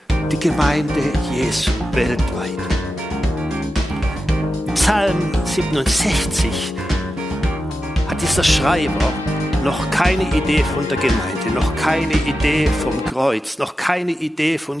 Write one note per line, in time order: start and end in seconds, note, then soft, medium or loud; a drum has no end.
0.09 0.37 G#1 medium
0.09 0.26 D#3 medium
0.09 0.21 G#3 medium
0.09 0.23 G#3 medium
0.09 0.22 C4 medium
0.09 0.21 D#4 medium
0.09 0.21 G4 medium
0.09 0.22 G4 medium
0.09 0.22 A#4 medium
0.09 0.22 C5 medium
0.09 kick loud
0.09 closed hi-hat medium
0.22 0.79 G#3 medium
0.22 0.79 D#4 medium
0.22 0.79 G4 medium
0.22 0.79 A#4 medium
0.22 0.79 C5 medium
0.22 muted clean electric guitar stroke soft
0.35 muted clean electric guitar stroke soft
0.35 closed hi-hat medium
0.50 0.59 A#1 medium
0.50 0.61 D#3 medium
0.50 0.61 G#3 soft
0.50 0.61 C4 medium
0.50 0.62 G4 soft
0.50 closed hi-hat soft
0.62 0.80 C2 medium
0.62 kick loud
0.62 snare loud
0.62 clap medium
0.75 muted clean electric guitar stroke soft
0.88 1.07 G#1 medium
0.88 1.02 D#3 medium
0.88 1.14 G#3 medium
0.88 1.01 G#3 medium
0.88 1.01 C4 medium
0.88 1.14 D#4 medium
0.88 1.15 G4 medium
0.88 1.00 G4 medium
0.88 1.15 A#4 medium
0.88 1.13 C5 medium
0.88 closed hi-hat medium
1.01 1.15 D#3 soft
1.01 1.14 G#3 soft
1.01 1.14 C4 soft
1.01 1.14 G4 soft
1.01 closed hi-hat soft
1.13 1.33 A#1 loud
1.13 1.81 A#3 medium
1.13 1.81 F4 medium
1.13 1.81 G#4 medium
1.13 1.82 C5 medium
1.13 1.82 C#5 medium
1.13 kick loud
1.13 closed hi-hat medium
1.27 1.39 G#3 soft
1.27 1.40 C#4 soft
1.27 1.40 F4 soft
1.27 1.40 A#4 medium
1.40 1.59 G#1 medium
1.40 1.57 G#3 medium
1.40 1.53 C#4 medium
1.40 1.53 F4 medium
1.40 1.52 A#4 medium
1.40 closed hi-hat medium
1.53 muted clean electric guitar stroke soft
1.53 closed hi-hat soft
1.67 kick loud
1.67 snare loud
1.67 clap medium
1.80 1.89 A#1 medium
1.80 muted clean electric guitar stroke soft
1.93 2.02 F#1 loud
1.93 2.27 F#3 medium
1.93 2.13 F#3 medium
1.93 2.27 C#4 medium
1.93 2.06 C#4 medium
1.93 2.27 F4 medium
1.93 2.06 F4 medium
1.93 2.27 G#4 medium
1.93 2.27 A#4 medium
1.93 2.05 A#4 medium
1.93 kick medium
1.93 closed hi-hat medium
2.06 2.19 F1 medium
2.06 muted clean electric guitar stroke soft
2.06 closed hi-hat soft
2.19 2.37 F#1 medium
2.19 2.35 F#3 medium
2.19 2.32 C#4 medium
2.19 2.31 F4 medium
2.19 2.31 A#4 medium
2.19 kick loud
2.19 closed hi-hat medium
2.32 2.88 F#3 medium
2.32 2.88 C#4 medium
2.32 2.45 F4 medium
2.32 2.46 G#4 medium
2.32 2.39 A4 medium
2.32 muted clean electric guitar stroke soft
2.32 closed hi-hat soft
2.39 2.49 A#4 medium
2.44 muted clean electric guitar stroke soft
2.44 closed hi-hat medium
2.57 2.67 F#2 medium
2.57 2.70 F#3 soft
2.57 2.70 C#4 soft
2.57 2.71 F4 medium
2.57 2.71 C5 soft
2.57 closed hi-hat soft
2.70 2.89 F#2 medium
2.70 2.85 F4 medium
2.70 2.84 C#5 medium
2.70 kick loud
2.70 snare medium
2.70 clap medium
2.84 2.97 F#4 medium
2.84 2.97 D#5 medium
2.84 muted clean electric guitar stroke soft
2.84 closed hi-hat soft
2.97 3.10 F#3 medium
2.97 3.10 C#4 medium
2.97 3.10 F4 medium
2.97 3.10 G#4 soft
2.97 3.09 A#4 medium
2.97 3.10 F5 medium
2.97 closed hi-hat medium
3.10 3.20 C#2 medium
3.10 3.24 F#3 soft
3.10 3.24 C#4 soft
3.10 3.24 F4 soft
3.10 3.23 A#4 soft
3.10 3.36 A#4 medium
3.10 3.36 F#5 medium
3.10 closed hi-hat soft
3.23 3.50 D#2 loud
3.23 4.13 D#3 medium
3.23 4.13 D#4 medium
3.23 4.13 F4 medium
3.23 4.13 G4 medium
3.23 4.14 C#5 medium
3.23 kick loud
3.23 closed hi-hat medium
3.37 3.48 D#3 soft
3.37 3.49 A#3 soft
3.37 3.50 C#4 soft
3.37 3.50 G4 medium
3.37 closed hi-hat soft
3.50 3.68 C#2 medium
3.50 3.66 D#3 medium
3.50 3.63 A#3 medium
3.50 3.62 C#4 medium
3.50 3.62 G4 medium
3.50 closed hi-hat medium
3.62 muted clean electric guitar stroke soft
3.62 closed hi-hat soft
3.76 muted clean electric guitar stroke soft
3.76 kick loud
3.76 snare loud
3.76 clap medium
3.90 3.99 C#2 medium
3.90 4.01 D#3 soft
3.90 4.02 A#3 medium
3.90 4.02 C#4 medium
3.90 4.02 G4 medium
4.02 4.12 F#1 medium
4.02 4.19 D#3 medium
4.02 4.15 A#3 medium
4.02 4.15 C#4 medium
4.02 4.14 G4 medium
4.02 kick medium
4.02 closed hi-hat medium
4.16 4.25 G1 medium
4.16 muted clean electric guitar stroke soft
4.16 closed hi-hat soft
4.28 4.56 G#1 medium
4.28 4.45 D#3 medium
4.28 4.40 G#3 medium
4.28 4.42 G#3 medium
4.28 4.41 C4 medium
4.28 4.40 D#4 medium
4.28 4.40 G4 medium
4.28 4.41 G4 medium
4.28 4.41 A#4 medium
4.28 4.41 C5 medium
4.28 kick loud
4.28 closed hi-hat medium
4.42 4.98 G#3 medium
4.42 4.98 D#4 medium
4.42 4.98 G4 medium
4.42 4.99 A#4 medium
4.42 4.99 C5 medium
4.42 muted clean electric guitar stroke soft
4.54 muted clean electric guitar stroke soft
4.54 closed hi-hat soft
4.67 4.77 A#1 loud
4.67 4.79 D#3 soft
4.67 4.79 G#3 medium
4.67 4.80 C4 medium
4.67 4.80 G4 medium
4.67 closed hi-hat soft
4.80 4.99 C2 medium
4.80 muted clean electric guitar stroke soft
4.80 kick loud
4.80 snare medium
4.80 clap medium
4.94 muted clean electric guitar stroke soft
5.06 5.25 G#1 medium
5.06 5.20 D#3 medium
5.06 5.33 G#3 medium
5.06 5.19 G#3 medium
5.06 5.19 C4 medium
5.06 5.33 D#4 medium
5.06 5.34 G4 medium
5.06 5.18 G4 medium
5.06 5.34 A#4 medium
5.06 5.33 C5 medium
5.06 closed hi-hat medium
5.19 5.33 D#3 soft
5.19 5.32 G#3 soft
5.19 5.33 C4 soft
5.19 5.33 G4 medium
5.19 closed hi-hat soft
5.32 5.51 A#1 loud
5.32 6.00 A#3 medium
5.32 6.00 F4 medium
5.32 6.01 G#4 medium
5.32 6.01 C5 medium
5.32 6.01 C#5 medium
5.32 kick loud
5.32 closed hi-hat medium
5.46 5.57 G#3 soft
5.46 5.58 C#4 medium
5.46 5.58 F4 medium
5.46 5.59 A#4 medium
5.58 5.77 G#1 medium
5.58 5.75 G#3 medium
5.58 5.72 C#4 medium
5.58 5.71 F4 medium
5.58 5.71 A#4 medium
5.58 closed hi-hat medium
5.72 muted clean electric guitar stroke soft
5.72 closed hi-hat soft
5.86 kick loud
5.86 snare loud
5.86 clap medium
5.98 6.08 A#1 medium
5.98 muted clean electric guitar stroke soft
6.11 6.21 F#1 medium
6.11 6.45 F#3 medium
6.11 6.28 F#3 medium
6.11 6.46 C#4 medium
6.11 6.25 C#4 medium
6.11 6.46 F4 medium
6.11 6.24 F4 medium
6.11 6.46 G#4 medium
6.11 6.46 A#4 medium
6.11 6.23 A#4 medium
6.11 kick medium
6.11 closed hi-hat medium
6.24 6.39 F1 medium
6.24 muted clean electric guitar stroke medium
6.24 closed hi-hat soft
6.37 6.57 F#1 medium
6.37 6.54 F#3 medium
6.37 6.51 C#4 medium
6.37 6.51 F4 medium
6.37 6.50 A#4 medium
6.37 kick loud
6.37 closed hi-hat medium
6.51 7.07 F#3 medium
6.51 7.08 C#4 medium
6.51 7.08 F4 medium
6.51 7.08 G#4 medium
6.51 7.08 C#5 medium
6.51 muted clean electric guitar stroke soft
6.51 closed hi-hat soft
6.63 muted clean electric guitar stroke soft
6.63 closed hi-hat medium
6.77 6.87 F#2 medium
6.77 6.90 F#3 soft
6.77 6.90 C#4 soft
6.77 6.90 F4 medium
6.77 6.90 C5 medium
6.77 closed hi-hat soft
6.90 7.09 F#2 medium
6.90 muted clean electric guitar stroke soft
6.90 kick loud
6.90 snare medium
6.90 clap medium
7.04 muted clean electric guitar stroke soft
7.17 7.43 F#3 medium
7.17 7.30 F#3 medium
7.17 7.43 C#4 medium
7.17 7.30 C#4 medium
7.17 7.42 F4 medium
7.17 7.30 F4 medium
7.17 7.44 G#4 medium
7.17 7.29 A#4 medium
7.17 7.44 A#4 medium
7.17 open hi-hat medium
7.30 7.39 C#2 medium
7.30 7.42 F#3 soft
7.30 7.43 C#4 soft
7.30 7.43 F4 soft
7.30 7.43 A#4 soft
7.30 closed hi-hat soft
7.43 7.70 D#2 medium
7.43 8.32 D#3 medium
7.43 7.59 D#3 medium
7.43 7.57 A#3 medium
7.43 7.56 C#4 medium
7.43 8.33 D#4 medium
7.43 8.33 F4 medium
7.43 7.70 G4 medium
7.43 7.56 G4 medium
7.43 7.70 C#5 medium
7.43 kick loud
7.43 closed hi-hat medium
7.57 muted clean electric guitar stroke soft
7.70 7.88 C#2 medium
7.70 7.83 D#5 soft
7.70 7.82 C6 medium
7.70 muted clean electric guitar stroke soft
7.70 closed hi-hat medium
7.82 7.94 D#3 soft
7.82 7.95 A#3 soft
7.82 7.95 C#4 soft
7.82 7.95 G4 medium
7.82 7.96 C#5 medium
7.82 7.95 A#5 medium
7.82 closed hi-hat soft
7.95 8.09 A#4 soft
7.95 8.08 G5 medium
7.95 muted clean electric guitar stroke soft
7.95 kick loud
7.95 snare medium
8.09 8.18 C#2 medium
8.09 8.20 D#3 soft
8.09 8.21 A#3 soft
8.09 8.22 C#4 medium
8.09 8.21 G4 medium
8.09 8.34 F5 medium
8.22 8.31 F#1 medium
8.22 8.38 D#3 medium
8.22 8.34 A#3 medium
8.22 8.34 C#4 medium
8.22 8.33 G4 medium
8.22 mid tom medium
8.34 8.44 G1 medium
8.34 8.47 G4 medium
8.34 8.60 D#5 medium
8.34 muted clean electric guitar stroke soft
8.34 floor tom medium
8.48 8.75 G#1 loud
8.48 8.64 D#3 medium
8.48 8.59 G#3 medium
8.48 8.61 G#3 medium
8.48 10.30 G#3 medium
8.48 8.61 C4 medium
8.48 9.53 C4 medium
8.48 8.59 D#4 medium
8.48 8.59 G4 medium
8.48 9.52 G4 medium
8.48 8.60 G4 medium
8.48 8.59 A#4 medium
8.48 8.60 C5 medium
8.48 kick loud
8.48 closed hi-hat loud
8.61 9.17 G#3 medium
8.61 9.17 D#4 medium
8.61 9.17 G4 medium
8.61 9.17 A#4 medium
8.61 9.18 C5 medium
8.61 muted clean electric guitar stroke soft
8.61 closed hi-hat soft
8.74 muted clean electric guitar stroke soft
8.74 closed hi-hat medium
8.87 8.96 A#1 medium
8.87 8.99 D#3 soft
8.87 8.99 G#3 medium
8.87 9.00 C4 medium
8.87 9.00 G4 medium
8.87 closed hi-hat soft
9.00 9.18 C2 medium
9.00 muted clean electric guitar stroke soft
9.00 kick loud
9.00 snare medium
9.00 clap medium
9.13 muted clean electric guitar stroke soft
9.25 9.44 G#1 medium
9.25 9.40 D#3 medium
9.25 9.52 G#3 medium
9.25 9.40 G#3 medium
9.25 9.39 C4 medium
9.25 9.52 D#4 medium
9.25 9.53 G4 medium
9.25 9.39 G4 medium
9.25 9.53 A#4 medium
9.25 9.53 D#5 medium
9.25 closed hi-hat medium
9.40 9.53 D#3 soft
9.40 9.52 G#3 medium
9.40 9.52 C4 medium
9.40 9.52 G4 medium
9.40 closed hi-hat medium
9.52 9.71 A#1 loud
9.52 10.19 A#3 medium
9.52 10.31 A#3 medium
9.52 11.59 C#4 medium
9.52 10.20 F4 medium
9.52 10.20 G#4 medium
9.52 10.20 C5 medium
9.52 10.20 C#5 medium
9.52 muted clean electric guitar stroke soft
9.52 kick loud
9.52 closed hi-hat medium
9.66 9.77 G#3 soft
9.66 9.78 C#4 soft
9.66 9.78 F4 medium
9.66 9.79 A#4 medium
9.78 9.96 G#1 medium
9.78 9.95 G#3 medium
9.78 9.92 C#4 medium
9.78 9.91 F4 medium
9.78 9.91 A#4 medium
9.78 closed hi-hat medium
9.92 muted clean electric guitar stroke soft
9.92 closed hi-hat soft
10.05 kick loud
10.05 snare loud
10.05 clap medium
10.18 10.27 A#1 medium
10.18 muted clean electric guitar stroke soft
10.29 10.40 F#1 loud
10.29 11.59 F#3 medium
10.29 10.64 F#3 medium
10.29 10.47 A#3 medium
10.29 10.65 C#4 medium
10.29 10.44 C#4 medium
10.29 11.60 F4 medium
10.29 10.65 F4 medium
10.29 10.44 F4 medium
10.29 10.65 G#4 medium
10.29 11.60 A#4 medium
10.29 10.65 A#4 medium
10.29 10.43 A#4 medium
10.29 kick medium
10.29 closed hi-hat medium
10.44 10.58 F1 medium
10.44 muted clean electric guitar stroke soft
10.44 closed hi-hat soft
10.57 10.75 F#1 medium
10.57 10.73 A#3 medium
10.57 10.71 C#4 medium
10.57 10.70 F4 medium
10.57 10.70 A#4 medium
10.57 kick loud
10.57 closed hi-hat loud
10.69 11.26 F#3 medium
10.69 11.26 C#4 medium
10.69 11.26 F4 medium
10.69 11.26 G#4 medium
10.69 11.27 A#4 medium
10.69 muted clean electric guitar stroke soft
10.83 muted clean electric guitar stroke soft
10.83 closed hi-hat medium
10.97 11.06 F#2 loud
10.97 11.09 A#3 soft
10.97 11.10 C#4 medium
10.97 11.10 F4 medium
10.97 11.09 C5 medium
10.97 closed hi-hat soft
11.09 11.27 F#2 loud
11.09 muted clean electric guitar stroke soft
11.09 kick loud
11.09 snare loud
11.09 clap medium
11.23 muted clean electric guitar stroke soft
11.35 11.62 F#3 medium
11.35 11.49 A#3 medium
11.35 11.62 C#4 medium
11.35 11.49 C#4 medium
11.35 11.60 F4 medium
11.35 11.48 F4 medium
11.35 11.62 G#4 medium
11.35 11.62 A#4 medium
11.35 11.48 A#4 medium
11.35 closed hi-hat medium
11.48 11.58 C#2 medium
11.48 11.61 A#3 medium
11.48 11.61 C#4 soft
11.48 11.62 F4 soft
11.48 11.61 A#4 medium
11.48 closed hi-hat soft
11.59 11.88 D#2 loud
11.59 12.65 D#3 medium
11.59 12.51 D#3 medium
11.59 12.64 A#3 medium
11.59 12.65 C#4 medium
11.59 12.51 D#4 medium
11.59 12.51 F4 medium
11.59 13.10 G4 medium
11.59 12.51 G4 medium
11.59 12.52 C#5 medium
11.59 muted clean electric guitar stroke soft
11.59 kick loud
11.59 closed hi-hat medium
11.74 11.87 A#3 soft
11.74 11.88 C#4 soft
11.74 11.88 G4 medium
11.74 11.87 A#4 medium
11.88 12.06 C#2 medium
11.88 12.04 A#3 medium
11.88 12.01 C#4 medium
11.88 12.01 G4 medium
11.88 12.00 A#4 medium
11.88 closed hi-hat medium
12.01 muted clean electric guitar stroke soft
12.01 closed hi-hat soft
12.14 kick loud
12.14 snare loud
12.14 clap medium
12.27 12.36 C#2 medium
12.27 12.39 A#3 soft
12.27 12.40 C#4 soft
12.27 12.40 G4 medium
12.27 12.40 A#4 soft
12.40 12.49 F#1 medium
12.40 12.56 A#3 medium
12.40 12.53 C#4 medium
12.40 12.52 G4 medium
12.40 12.52 A#4 medium
12.40 kick medium
12.40 closed hi-hat medium
12.53 12.62 G1 medium
12.53 muted clean electric guitar stroke soft
12.53 closed hi-hat soft
12.65 12.93 G#1 medium
12.65 12.77 G#3 medium
12.65 12.82 G#3 medium
12.65 13.10 G#3 medium
12.65 13.10 C4 medium
12.65 12.77 D#4 medium
12.65 12.79 D#4 medium
12.65 12.78 G4 medium
12.65 12.79 G4 loud
12.65 12.78 A#4 medium
12.65 12.78 C5 loud
12.65 12.78 C5 medium
12.65 kick loud
12.65 closed hi-hat loud
12.79 13.10 G#3 medium
12.79 13.10 D#4 medium
12.79 13.10 G4 medium
12.79 13.10 A#4 medium
12.79 12.86 B4 medium
12.79 muted clean electric guitar stroke soft
12.86 13.10 C5 loud
12.91 muted clean electric guitar stroke soft
12.91 closed hi-hat medium
13.04 13.10 A#1 medium
13.04 13.10 G#3 soft
13.04 13.10 D#4 medium
13.04 13.10 G4 medium
13.04 13.10 C5 medium
13.04 closed hi-hat soft